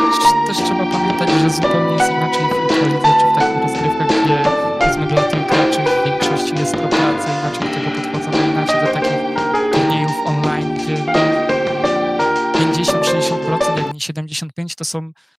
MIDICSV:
0, 0, Header, 1, 8, 480
1, 0, Start_track
1, 0, Tempo, 704225
1, 1354, Time_signature, 4, 2, 24, 8
1, 9484, End_track
2, 0, Start_track
2, 0, Title_t, "Grand piano"
2, 0, Program_c, 0, 0
2, 0, Note_on_c, 0, 86, 87
2, 166, Note_off_c, 0, 86, 0
2, 169, Note_on_c, 0, 82, 116
2, 1119, Note_on_c, 0, 74, 93
2, 1150, Note_off_c, 0, 82, 0
2, 1340, Note_off_c, 0, 74, 0
2, 1362, Note_on_c, 0, 78, 107
2, 2072, Note_on_c, 0, 81, 103
2, 2100, Note_off_c, 0, 78, 0
2, 2297, Note_off_c, 0, 81, 0
2, 2320, Note_on_c, 0, 78, 85
2, 3041, Note_on_c, 0, 74, 82
2, 3060, Note_off_c, 0, 78, 0
2, 3276, Note_on_c, 0, 77, 99
2, 3286, Note_off_c, 0, 74, 0
2, 3330, Note_off_c, 0, 77, 0
2, 3522, Note_on_c, 0, 74, 87
2, 3575, Note_off_c, 0, 74, 0
2, 3756, Note_on_c, 0, 72, 84
2, 3993, Note_on_c, 0, 71, 86
2, 4003, Note_off_c, 0, 72, 0
2, 4928, Note_off_c, 0, 71, 0
2, 5920, Note_on_c, 0, 75, 95
2, 6035, Note_on_c, 0, 72, 79
2, 6042, Note_off_c, 0, 75, 0
2, 6069, Note_off_c, 0, 72, 0
2, 6148, Note_on_c, 0, 72, 76
2, 6377, Note_on_c, 0, 70, 77
2, 6400, Note_off_c, 0, 72, 0
2, 6499, Note_on_c, 0, 68, 78
2, 6511, Note_off_c, 0, 70, 0
2, 6621, Note_on_c, 0, 67, 70
2, 6632, Note_off_c, 0, 68, 0
2, 7322, Note_off_c, 0, 67, 0
2, 7549, Note_on_c, 0, 77, 70
2, 7596, Note_on_c, 0, 75, 89
2, 7597, Note_off_c, 0, 77, 0
2, 7820, Note_off_c, 0, 75, 0
2, 7832, Note_on_c, 0, 72, 98
2, 8057, Note_off_c, 0, 72, 0
2, 8068, Note_on_c, 0, 74, 84
2, 8309, Note_on_c, 0, 70, 91
2, 8319, Note_off_c, 0, 74, 0
2, 8765, Note_off_c, 0, 70, 0
2, 8780, Note_on_c, 0, 74, 83
2, 8855, Note_off_c, 0, 74, 0
2, 8873, Note_on_c, 0, 74, 61
2, 8910, Note_on_c, 0, 72, 93
2, 8918, Note_off_c, 0, 74, 0
2, 9247, Note_off_c, 0, 72, 0
2, 9273, Note_on_c, 0, 74, 83
2, 9327, Note_off_c, 0, 74, 0
2, 9484, End_track
3, 0, Start_track
3, 0, Title_t, "Violin section"
3, 0, Program_c, 1, 48
3, 0, Note_on_c, 1, 70, 92
3, 0, Note_on_c, 1, 82, 99
3, 376, Note_off_c, 1, 70, 0
3, 376, Note_off_c, 1, 82, 0
3, 401, Note_on_c, 1, 67, 88
3, 401, Note_on_c, 1, 79, 93
3, 1103, Note_off_c, 1, 79, 0
3, 1104, Note_off_c, 1, 67, 0
3, 1124, Note_on_c, 1, 83, 90
3, 1129, Note_on_c, 1, 71, 89
3, 2296, Note_off_c, 1, 83, 0
3, 2298, Note_off_c, 1, 71, 0
3, 2316, Note_on_c, 1, 69, 88
3, 2319, Note_on_c, 1, 81, 90
3, 3257, Note_off_c, 1, 69, 0
3, 3259, Note_off_c, 1, 81, 0
3, 3277, Note_on_c, 1, 67, 83
3, 3278, Note_on_c, 1, 79, 94
3, 4453, Note_off_c, 1, 67, 0
3, 4454, Note_off_c, 1, 79, 0
3, 4469, Note_on_c, 1, 77, 85
3, 4470, Note_on_c, 1, 65, 74
3, 5178, Note_off_c, 1, 77, 0
3, 5179, Note_off_c, 1, 65, 0
3, 5191, Note_on_c, 1, 79, 90
3, 5192, Note_on_c, 1, 67, 84
3, 6607, Note_off_c, 1, 79, 0
3, 6608, Note_off_c, 1, 67, 0
3, 6633, Note_on_c, 1, 70, 76
3, 6635, Note_on_c, 1, 82, 81
3, 7106, Note_off_c, 1, 70, 0
3, 7107, Note_off_c, 1, 82, 0
3, 7111, Note_on_c, 1, 67, 79
3, 7112, Note_on_c, 1, 79, 90
3, 8766, Note_off_c, 1, 67, 0
3, 8766, Note_off_c, 1, 79, 0
3, 8783, Note_on_c, 1, 69, 80
3, 8787, Note_on_c, 1, 81, 87
3, 9484, Note_off_c, 1, 69, 0
3, 9484, Note_off_c, 1, 81, 0
3, 9484, End_track
4, 0, Start_track
4, 0, Title_t, "Tine electric piano"
4, 0, Program_c, 2, 4
4, 0, Control_c, 2, 64, 127
4, 0, Note_on_c, 2, 58, 71
4, 0, Note_on_c, 2, 62, 66
4, 0, Note_on_c, 2, 65, 64
4, 0, Note_on_c, 2, 67, 80
4, 235, Note_off_c, 2, 58, 0
4, 237, Note_off_c, 2, 62, 0
4, 239, Note_off_c, 2, 65, 0
4, 243, Note_off_c, 2, 67, 0
4, 387, Note_on_c, 2, 58, 73
4, 394, Note_on_c, 2, 62, 72
4, 399, Note_on_c, 2, 65, 71
4, 406, Note_on_c, 2, 67, 85
4, 1107, Note_on_c, 2, 57, 74
4, 1111, Note_off_c, 2, 58, 0
4, 1114, Note_off_c, 2, 62, 0
4, 1114, Note_on_c, 2, 60, 74
4, 1117, Note_off_c, 2, 65, 0
4, 1118, Note_on_c, 2, 64, 67
4, 1120, Note_off_c, 2, 67, 0
4, 1122, Control_c, 2, 64, 0
4, 1123, Note_on_c, 2, 66, 82
4, 1238, Control_c, 2, 64, 127
4, 1915, Note_off_c, 2, 57, 0
4, 1919, Note_off_c, 2, 60, 0
4, 1921, Note_off_c, 2, 64, 0
4, 1923, Note_off_c, 2, 66, 0
4, 2304, Note_on_c, 2, 57, 77
4, 2309, Note_on_c, 2, 60, 69
4, 2316, Note_on_c, 2, 64, 72
4, 2321, Note_on_c, 2, 69, 87
4, 3114, Note_off_c, 2, 57, 0
4, 3117, Note_off_c, 2, 60, 0
4, 3120, Note_off_c, 2, 64, 0
4, 3123, Note_off_c, 2, 69, 0
4, 3264, Note_on_c, 2, 47, 70
4, 3273, Note_on_c, 2, 62, 68
4, 3280, Note_on_c, 2, 65, 67
4, 3286, Control_c, 2, 64, 0
4, 3286, Note_on_c, 2, 67, 82
4, 3387, Control_c, 2, 64, 127
4, 4074, Note_off_c, 2, 47, 0
4, 4079, Note_off_c, 2, 62, 0
4, 4082, Note_off_c, 2, 65, 0
4, 4085, Note_off_c, 2, 67, 0
4, 4232, Note_on_c, 2, 59, 75
4, 4239, Note_on_c, 2, 62, 67
4, 4245, Note_on_c, 2, 65, 66
4, 4250, Note_on_c, 2, 67, 82
4, 5038, Note_off_c, 2, 59, 0
4, 5042, Note_off_c, 2, 62, 0
4, 5045, Note_off_c, 2, 65, 0
4, 5048, Note_off_c, 2, 67, 0
4, 5189, Note_on_c, 2, 58, 76
4, 5197, Note_on_c, 2, 62, 71
4, 5202, Note_on_c, 2, 63, 68
4, 5204, Control_c, 2, 64, 0
4, 5207, Note_on_c, 2, 67, 83
4, 5305, Control_c, 2, 64, 127
4, 5595, Note_off_c, 2, 58, 0
4, 5599, Note_off_c, 2, 62, 0
4, 5602, Note_off_c, 2, 63, 0
4, 5604, Note_off_c, 2, 67, 0
4, 5662, Note_on_c, 2, 58, 67
4, 5667, Note_on_c, 2, 62, 61
4, 5677, Note_on_c, 2, 63, 65
4, 5679, Note_on_c, 2, 67, 80
4, 6072, Note_off_c, 2, 58, 0
4, 6074, Note_off_c, 2, 62, 0
4, 6079, Note_off_c, 2, 63, 0
4, 6080, Note_off_c, 2, 67, 0
4, 6149, Note_on_c, 2, 58, 71
4, 6149, Note_on_c, 2, 62, 59
4, 6159, Note_on_c, 2, 63, 58
4, 6162, Note_on_c, 2, 70, 78
4, 6957, Note_off_c, 2, 58, 0
4, 6957, Note_off_c, 2, 62, 0
4, 6962, Note_off_c, 2, 63, 0
4, 6964, Note_off_c, 2, 70, 0
4, 7107, Note_on_c, 2, 58, 63
4, 7110, Note_on_c, 2, 62, 64
4, 7115, Note_on_c, 2, 65, 61
4, 7122, Note_on_c, 2, 67, 81
4, 7126, Control_c, 2, 64, 0
4, 7242, Control_c, 2, 64, 127
4, 7514, Note_off_c, 2, 58, 0
4, 7516, Note_off_c, 2, 62, 0
4, 7518, Note_off_c, 2, 65, 0
4, 7521, Note_off_c, 2, 67, 0
4, 7579, Note_on_c, 2, 58, 60
4, 7586, Note_on_c, 2, 50, 53
4, 7592, Note_on_c, 2, 65, 49
4, 7598, Note_on_c, 2, 70, 63
4, 7990, Note_off_c, 2, 58, 0
4, 7994, Note_off_c, 2, 50, 0
4, 7996, Note_off_c, 2, 65, 0
4, 7999, Note_off_c, 2, 70, 0
4, 8053, Note_on_c, 2, 58, 69
4, 8061, Note_on_c, 2, 62, 60
4, 8066, Note_on_c, 2, 65, 68
4, 8071, Note_on_c, 2, 67, 80
4, 8775, Note_on_c, 2, 57, 71
4, 8779, Note_on_c, 2, 60, 64
4, 8784, Note_off_c, 2, 58, 0
4, 8786, Note_on_c, 2, 64, 62
4, 8788, Note_off_c, 2, 62, 0
4, 8791, Note_off_c, 2, 65, 0
4, 8793, Note_off_c, 2, 67, 0
4, 8793, Note_on_c, 2, 66, 81
4, 8806, Control_c, 2, 64, 0
4, 8903, Control_c, 2, 64, 127
4, 9388, Note_off_c, 2, 57, 0
4, 9390, Note_off_c, 2, 60, 0
4, 9393, Note_off_c, 2, 64, 0
4, 9397, Note_off_c, 2, 66, 0
4, 9484, End_track
5, 0, Start_track
5, 0, Title_t, "Horn section"
5, 0, Program_c, 3, 61
5, 3749, Note_on_c, 3, 59, 67
5, 3751, Note_on_c, 3, 50, 67
5, 3752, Note_on_c, 3, 65, 78
5, 3854, Note_off_c, 3, 59, 0
5, 3855, Note_off_c, 3, 50, 0
5, 3856, Note_off_c, 3, 65, 0
5, 4229, Note_on_c, 3, 59, 68
5, 4230, Note_on_c, 3, 50, 68
5, 4231, Note_on_c, 3, 65, 77
5, 4334, Note_off_c, 3, 50, 0
5, 4334, Note_off_c, 3, 59, 0
5, 4335, Note_off_c, 3, 65, 0
5, 4710, Note_on_c, 3, 65, 80
5, 4711, Note_on_c, 3, 59, 77
5, 4712, Note_on_c, 3, 50, 74
5, 5169, Note_off_c, 3, 65, 0
5, 5170, Note_off_c, 3, 50, 0
5, 5170, Note_off_c, 3, 59, 0
5, 9484, End_track
6, 0, Start_track
6, 0, Title_t, "Fingered electric bass"
6, 0, Program_c, 4, 33
6, 158, Note_on_c, 4, 38, 92
6, 364, Note_off_c, 4, 38, 0
6, 404, Note_on_c, 4, 41, 88
6, 607, Note_off_c, 4, 41, 0
6, 644, Note_on_c, 4, 39, 89
6, 743, Note_off_c, 4, 39, 0
6, 999, Note_on_c, 4, 39, 96
6, 1101, Note_off_c, 4, 39, 0
6, 1112, Note_on_c, 4, 38, 91
6, 1633, Note_off_c, 4, 38, 0
6, 2072, Note_on_c, 4, 38, 104
6, 2282, Note_off_c, 4, 38, 0
6, 2314, Note_on_c, 4, 36, 89
6, 2523, Note_off_c, 4, 36, 0
6, 2554, Note_on_c, 4, 40, 104
6, 2658, Note_off_c, 4, 40, 0
6, 2916, Note_on_c, 4, 38, 76
6, 3020, Note_off_c, 4, 38, 0
6, 3156, Note_on_c, 4, 30, 93
6, 3260, Note_off_c, 4, 30, 0
6, 3277, Note_on_c, 4, 31, 86
6, 3589, Note_off_c, 4, 31, 0
6, 3996, Note_on_c, 4, 29, 99
6, 4412, Note_off_c, 4, 29, 0
6, 4475, Note_on_c, 4, 32, 97
6, 4683, Note_off_c, 4, 32, 0
6, 4834, Note_on_c, 4, 31, 85
6, 4939, Note_off_c, 4, 31, 0
6, 5077, Note_on_c, 4, 35, 82
6, 5181, Note_off_c, 4, 35, 0
6, 5192, Note_on_c, 4, 36, 90
6, 5506, Note_off_c, 4, 36, 0
6, 5912, Note_on_c, 4, 34, 84
6, 6157, Note_off_c, 4, 34, 0
6, 6157, Note_on_c, 4, 38, 93
6, 6365, Note_off_c, 4, 38, 0
6, 6394, Note_on_c, 4, 36, 83
6, 6499, Note_off_c, 4, 36, 0
6, 6757, Note_on_c, 4, 34, 74
6, 6861, Note_off_c, 4, 34, 0
6, 6997, Note_on_c, 4, 38, 93
6, 7101, Note_off_c, 4, 38, 0
6, 7116, Note_on_c, 4, 39, 93
6, 7428, Note_off_c, 4, 39, 0
6, 7835, Note_on_c, 4, 38, 86
6, 8044, Note_off_c, 4, 38, 0
6, 8077, Note_on_c, 4, 41, 86
6, 8285, Note_off_c, 4, 41, 0
6, 8313, Note_on_c, 4, 39, 82
6, 8419, Note_off_c, 4, 39, 0
6, 8666, Note_on_c, 4, 39, 88
6, 8774, Note_off_c, 4, 39, 0
6, 8791, Note_on_c, 4, 38, 97
6, 9313, Note_off_c, 4, 38, 0
6, 9484, End_track
7, 0, Start_track
7, 0, Title_t, "Muted fingered electric bass strokes"
7, 884, Note_on_c, 9, 29, 48
7, 952, Note_off_c, 9, 29, 0
7, 1714, Note_on_c, 9, 29, 44
7, 1782, Note_off_c, 9, 29, 0
7, 2794, Note_on_c, 9, 29, 51
7, 2862, Note_off_c, 9, 29, 0
7, 4719, Note_on_c, 9, 29, 49
7, 4787, Note_off_c, 9, 29, 0
7, 6636, Note_on_c, 9, 29, 41
7, 6704, Note_off_c, 9, 29, 0
7, 7482, Note_on_c, 9, 29, 38
7, 7550, Note_off_c, 9, 29, 0
7, 8552, Note_on_c, 9, 29, 46
7, 8620, Note_off_c, 9, 29, 0
7, 9388, Note_on_c, 9, 29, 46
7, 9457, Note_off_c, 9, 29, 0
7, 9484, End_track
8, 0, Start_track
8, 0, Title_t, "Drums"
8, 142, Note_on_c, 9, 42, 79
8, 210, Note_off_c, 9, 42, 0
8, 395, Note_on_c, 9, 42, 81
8, 400, Note_on_c, 9, 64, 65
8, 464, Note_off_c, 9, 42, 0
8, 468, Note_off_c, 9, 64, 0
8, 513, Note_on_c, 9, 62, 31
8, 581, Note_off_c, 9, 62, 0
8, 626, Note_on_c, 9, 63, 67
8, 628, Note_on_c, 9, 42, 84
8, 694, Note_off_c, 9, 63, 0
8, 696, Note_off_c, 9, 42, 0
8, 750, Note_on_c, 9, 36, 98
8, 818, Note_off_c, 9, 36, 0
8, 863, Note_on_c, 9, 62, 33
8, 866, Note_on_c, 9, 42, 98
8, 872, Note_on_c, 9, 38, 105
8, 931, Note_off_c, 9, 62, 0
8, 934, Note_off_c, 9, 42, 0
8, 940, Note_off_c, 9, 38, 0
8, 995, Note_on_c, 9, 62, 29
8, 995, Note_on_c, 9, 63, 69
8, 1063, Note_off_c, 9, 62, 0
8, 1063, Note_off_c, 9, 63, 0
8, 1100, Note_on_c, 9, 42, 71
8, 1111, Note_on_c, 9, 36, 113
8, 1168, Note_off_c, 9, 42, 0
8, 1180, Note_off_c, 9, 36, 0
8, 1236, Note_on_c, 9, 64, 75
8, 1304, Note_off_c, 9, 64, 0
8, 1349, Note_on_c, 9, 42, 90
8, 1358, Note_on_c, 9, 62, 31
8, 1417, Note_off_c, 9, 42, 0
8, 1426, Note_off_c, 9, 62, 0
8, 1479, Note_on_c, 9, 63, 91
8, 1547, Note_off_c, 9, 63, 0
8, 1589, Note_on_c, 9, 42, 73
8, 1658, Note_off_c, 9, 42, 0
8, 1713, Note_on_c, 9, 36, 94
8, 1781, Note_off_c, 9, 36, 0
8, 1832, Note_on_c, 9, 42, 85
8, 1840, Note_on_c, 9, 38, 109
8, 1841, Note_on_c, 9, 62, 36
8, 1900, Note_off_c, 9, 42, 0
8, 1908, Note_off_c, 9, 38, 0
8, 1910, Note_off_c, 9, 62, 0
8, 2076, Note_on_c, 9, 42, 83
8, 2144, Note_off_c, 9, 42, 0
8, 2318, Note_on_c, 9, 42, 84
8, 2321, Note_on_c, 9, 62, 30
8, 2321, Note_on_c, 9, 64, 65
8, 2386, Note_off_c, 9, 42, 0
8, 2390, Note_off_c, 9, 62, 0
8, 2390, Note_off_c, 9, 64, 0
8, 2442, Note_on_c, 9, 62, 31
8, 2510, Note_off_c, 9, 62, 0
8, 2552, Note_on_c, 9, 63, 70
8, 2553, Note_on_c, 9, 42, 81
8, 2620, Note_off_c, 9, 63, 0
8, 2621, Note_off_c, 9, 42, 0
8, 2787, Note_on_c, 9, 42, 97
8, 2793, Note_on_c, 9, 38, 112
8, 2793, Note_on_c, 9, 62, 32
8, 2855, Note_off_c, 9, 42, 0
8, 2861, Note_off_c, 9, 62, 0
8, 2862, Note_off_c, 9, 38, 0
8, 2922, Note_on_c, 9, 63, 72
8, 2990, Note_off_c, 9, 63, 0
8, 3025, Note_on_c, 9, 42, 75
8, 3034, Note_on_c, 9, 36, 94
8, 3093, Note_off_c, 9, 42, 0
8, 3102, Note_off_c, 9, 36, 0
8, 3155, Note_on_c, 9, 64, 70
8, 3223, Note_off_c, 9, 64, 0
8, 3275, Note_on_c, 9, 42, 83
8, 3343, Note_off_c, 9, 42, 0
8, 3387, Note_on_c, 9, 62, 40
8, 3387, Note_on_c, 9, 63, 92
8, 3455, Note_off_c, 9, 62, 0
8, 3455, Note_off_c, 9, 63, 0
8, 3521, Note_on_c, 9, 42, 75
8, 3589, Note_off_c, 9, 42, 0
8, 3634, Note_on_c, 9, 36, 100
8, 3702, Note_off_c, 9, 36, 0
8, 3754, Note_on_c, 9, 62, 34
8, 3758, Note_on_c, 9, 42, 86
8, 3767, Note_on_c, 9, 38, 113
8, 3822, Note_off_c, 9, 62, 0
8, 3826, Note_off_c, 9, 42, 0
8, 3835, Note_off_c, 9, 38, 0
8, 3864, Note_on_c, 9, 63, 48
8, 3932, Note_off_c, 9, 63, 0
8, 3997, Note_on_c, 9, 42, 81
8, 4065, Note_off_c, 9, 42, 0
8, 4239, Note_on_c, 9, 36, 89
8, 4239, Note_on_c, 9, 62, 30
8, 4239, Note_on_c, 9, 64, 61
8, 4243, Note_on_c, 9, 42, 77
8, 4307, Note_off_c, 9, 62, 0
8, 4307, Note_off_c, 9, 64, 0
8, 4308, Note_off_c, 9, 36, 0
8, 4311, Note_off_c, 9, 42, 0
8, 4355, Note_on_c, 9, 62, 29
8, 4423, Note_off_c, 9, 62, 0
8, 4467, Note_on_c, 9, 63, 65
8, 4474, Note_on_c, 9, 42, 76
8, 4535, Note_off_c, 9, 63, 0
8, 4542, Note_off_c, 9, 42, 0
8, 4591, Note_on_c, 9, 36, 98
8, 4659, Note_off_c, 9, 36, 0
8, 4709, Note_on_c, 9, 62, 33
8, 4711, Note_on_c, 9, 42, 100
8, 4717, Note_on_c, 9, 38, 110
8, 4777, Note_off_c, 9, 62, 0
8, 4779, Note_off_c, 9, 42, 0
8, 4785, Note_off_c, 9, 38, 0
8, 4836, Note_on_c, 9, 62, 31
8, 4836, Note_on_c, 9, 63, 68
8, 4904, Note_off_c, 9, 62, 0
8, 4904, Note_off_c, 9, 63, 0
8, 4948, Note_on_c, 9, 46, 69
8, 5016, Note_off_c, 9, 46, 0
8, 5068, Note_on_c, 9, 64, 73
8, 5136, Note_off_c, 9, 64, 0
8, 5191, Note_on_c, 9, 49, 82
8, 5191, Note_on_c, 9, 62, 28
8, 5192, Note_on_c, 9, 36, 98
8, 5260, Note_off_c, 9, 49, 0
8, 5260, Note_off_c, 9, 62, 0
8, 5261, Note_off_c, 9, 36, 0
8, 5312, Note_on_c, 9, 63, 76
8, 5380, Note_off_c, 9, 63, 0
8, 5430, Note_on_c, 9, 42, 64
8, 5499, Note_off_c, 9, 42, 0
8, 5549, Note_on_c, 9, 42, 46
8, 5551, Note_on_c, 9, 36, 78
8, 5617, Note_off_c, 9, 42, 0
8, 5620, Note_off_c, 9, 36, 0
8, 5673, Note_on_c, 9, 42, 76
8, 5681, Note_on_c, 9, 38, 109
8, 5741, Note_off_c, 9, 42, 0
8, 5749, Note_off_c, 9, 38, 0
8, 5787, Note_on_c, 9, 62, 31
8, 5787, Note_on_c, 9, 63, 44
8, 5855, Note_off_c, 9, 62, 0
8, 5855, Note_off_c, 9, 63, 0
8, 5911, Note_on_c, 9, 42, 79
8, 5979, Note_off_c, 9, 42, 0
8, 6033, Note_on_c, 9, 42, 39
8, 6102, Note_off_c, 9, 42, 0
8, 6157, Note_on_c, 9, 62, 30
8, 6157, Note_on_c, 9, 64, 54
8, 6160, Note_on_c, 9, 42, 73
8, 6225, Note_off_c, 9, 62, 0
8, 6225, Note_off_c, 9, 64, 0
8, 6229, Note_off_c, 9, 42, 0
8, 6272, Note_on_c, 9, 62, 31
8, 6340, Note_off_c, 9, 62, 0
8, 6387, Note_on_c, 9, 63, 59
8, 6392, Note_on_c, 9, 36, 83
8, 6395, Note_on_c, 9, 42, 70
8, 6456, Note_off_c, 9, 63, 0
8, 6460, Note_off_c, 9, 36, 0
8, 6463, Note_off_c, 9, 42, 0
8, 6508, Note_on_c, 9, 42, 51
8, 6576, Note_off_c, 9, 42, 0
8, 6626, Note_on_c, 9, 62, 29
8, 6630, Note_on_c, 9, 42, 95
8, 6636, Note_on_c, 9, 38, 94
8, 6694, Note_off_c, 9, 62, 0
8, 6698, Note_off_c, 9, 42, 0
8, 6705, Note_off_c, 9, 38, 0
8, 6754, Note_on_c, 9, 63, 57
8, 6822, Note_off_c, 9, 63, 0
8, 6869, Note_on_c, 9, 42, 60
8, 6937, Note_off_c, 9, 42, 0
8, 6988, Note_on_c, 9, 64, 65
8, 6995, Note_on_c, 9, 42, 40
8, 7056, Note_off_c, 9, 64, 0
8, 7063, Note_off_c, 9, 42, 0
8, 7111, Note_on_c, 9, 42, 77
8, 7114, Note_on_c, 9, 36, 93
8, 7179, Note_off_c, 9, 42, 0
8, 7182, Note_off_c, 9, 36, 0
8, 7231, Note_on_c, 9, 42, 34
8, 7235, Note_on_c, 9, 62, 36
8, 7235, Note_on_c, 9, 63, 77
8, 7299, Note_off_c, 9, 42, 0
8, 7303, Note_off_c, 9, 62, 0
8, 7303, Note_off_c, 9, 63, 0
8, 7353, Note_on_c, 9, 42, 68
8, 7421, Note_off_c, 9, 42, 0
8, 7468, Note_on_c, 9, 42, 50
8, 7536, Note_off_c, 9, 42, 0
8, 7592, Note_on_c, 9, 42, 82
8, 7593, Note_on_c, 9, 62, 31
8, 7600, Note_on_c, 9, 38, 96
8, 7660, Note_off_c, 9, 42, 0
8, 7661, Note_off_c, 9, 62, 0
8, 7669, Note_off_c, 9, 38, 0
8, 7707, Note_on_c, 9, 62, 27
8, 7707, Note_on_c, 9, 63, 45
8, 7717, Note_on_c, 9, 42, 30
8, 7775, Note_off_c, 9, 62, 0
8, 7775, Note_off_c, 9, 63, 0
8, 7785, Note_off_c, 9, 42, 0
8, 7832, Note_on_c, 9, 42, 71
8, 7834, Note_on_c, 9, 36, 84
8, 7901, Note_off_c, 9, 42, 0
8, 7903, Note_off_c, 9, 36, 0
8, 7949, Note_on_c, 9, 42, 41
8, 7954, Note_on_c, 9, 36, 81
8, 8017, Note_off_c, 9, 42, 0
8, 8022, Note_off_c, 9, 36, 0
8, 8077, Note_on_c, 9, 62, 26
8, 8077, Note_on_c, 9, 64, 58
8, 8078, Note_on_c, 9, 42, 75
8, 8145, Note_off_c, 9, 62, 0
8, 8145, Note_off_c, 9, 64, 0
8, 8146, Note_off_c, 9, 42, 0
8, 8306, Note_on_c, 9, 63, 61
8, 8313, Note_on_c, 9, 42, 73
8, 8374, Note_off_c, 9, 63, 0
8, 8381, Note_off_c, 9, 42, 0
8, 8421, Note_on_c, 9, 42, 55
8, 8489, Note_off_c, 9, 42, 0
8, 8544, Note_on_c, 9, 42, 97
8, 8551, Note_on_c, 9, 38, 100
8, 8613, Note_off_c, 9, 42, 0
8, 8619, Note_off_c, 9, 38, 0
8, 8664, Note_on_c, 9, 42, 29
8, 8672, Note_on_c, 9, 62, 29
8, 8672, Note_on_c, 9, 63, 62
8, 8732, Note_off_c, 9, 42, 0
8, 8740, Note_off_c, 9, 62, 0
8, 8740, Note_off_c, 9, 63, 0
8, 8781, Note_on_c, 9, 42, 66
8, 8789, Note_on_c, 9, 36, 100
8, 8849, Note_off_c, 9, 42, 0
8, 8857, Note_off_c, 9, 36, 0
8, 8908, Note_on_c, 9, 42, 42
8, 8908, Note_on_c, 9, 64, 66
8, 8976, Note_off_c, 9, 64, 0
8, 8977, Note_off_c, 9, 42, 0
8, 9030, Note_on_c, 9, 42, 74
8, 9098, Note_off_c, 9, 42, 0
8, 9148, Note_on_c, 9, 42, 30
8, 9148, Note_on_c, 9, 62, 39
8, 9148, Note_on_c, 9, 63, 80
8, 9216, Note_off_c, 9, 42, 0
8, 9216, Note_off_c, 9, 62, 0
8, 9216, Note_off_c, 9, 63, 0
8, 9274, Note_on_c, 9, 42, 65
8, 9342, Note_off_c, 9, 42, 0
8, 9385, Note_on_c, 9, 42, 45
8, 9389, Note_on_c, 9, 36, 91
8, 9453, Note_off_c, 9, 42, 0
8, 9457, Note_off_c, 9, 36, 0
8, 9484, End_track
0, 0, End_of_file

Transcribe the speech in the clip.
Też, też trzeba pamiętać, że zupełnie jest inaczej w Ultralidze czy w takich rozgrywkach, gdzie powiedzmy dla tych graczy w większości jest to praca, inaczej do tego podchodzą, a inaczej do takich turniejów online, gdzie no 50-60%, jak nie 75% to są